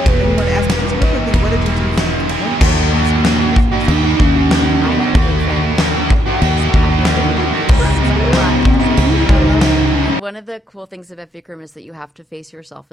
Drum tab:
CC |--------|x-x-x-x-|x-x-x-x-|x-x-x-x-|
RD |xxxxxxxx|--------|--------|--------|
SD |--o---o-|--o---o-|--o---o-|--o---o-|
BD |o--oo---|o--o-o--|o--o-o--|o--o-o--|